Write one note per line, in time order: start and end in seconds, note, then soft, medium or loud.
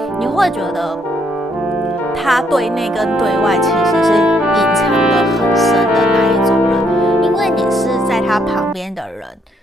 0.00 1.02 D4 medium
0.08 0.48 A#1 medium
0.08 0.35 G3 medium
0.33 0.55 F3 medium
0.55 1.02 E3 medium
0.55 0.74 F4 soft
0.55 0.72 A#4 soft
1.03 1.53 D3 medium
1.03 1.21 F4 soft
1.03 1.53 G4 medium
1.03 1.20 A#4 soft
1.51 1.91 D2 medium
1.51 1.99 F3 medium
1.51 2.47 F4 medium
1.98 2.23 D3 medium
1.98 2.17 F4 soft
1.98 2.14 A#4 soft
2.24 2.47 E3 medium
2.46 2.98 F3 medium
2.46 2.98 D4 medium
2.46 2.64 F4 soft
2.46 2.62 A#4 soft
2.95 4.43 A1 medium
2.95 3.71 C4 medium
2.95 3.31 F4 medium
2.95 3.95 F4 medium
2.95 4.44 A4 medium
3.46 4.13 A4 medium
3.69 3.92 F4 medium
3.92 4.39 E4 medium
3.92 4.42 E4 medium
4.39 5.88 A#1 medium
4.39 4.90 D4 loud
4.39 5.38 D4 medium
4.39 5.39 G4 medium
4.44 4.88 G4 medium
4.89 5.24 C4 loud
4.89 5.40 E4 medium
5.38 5.88 A#3 loud
5.38 5.86 D4 medium
5.38 5.87 D4 medium
5.38 5.87 G4 medium
5.87 6.87 C2 medium
5.87 6.37 A3 loud
5.87 6.33 E4 medium
5.87 6.84 E4 medium
5.87 6.33 A#4 medium
6.35 6.60 G3 medium
6.35 6.89 E4 medium
6.35 6.87 A#4 medium
6.60 6.86 E3 medium
6.84 7.36 D2 medium
6.84 7.37 F3 medium
6.84 7.37 F4 medium
6.84 7.38 F4 medium
6.84 7.36 A4 medium
7.35 8.62 C2 medium
7.35 7.89 A3 medium
7.35 8.38 C4 medium
7.35 7.88 F4 medium
7.35 7.87 C5 medium
7.87 8.64 G3 medium
7.87 8.39 F4 medium
7.87 8.38 C5 medium
8.39 8.73 D4 medium
8.39 8.51 E4 soft
8.39 8.64 C5 soft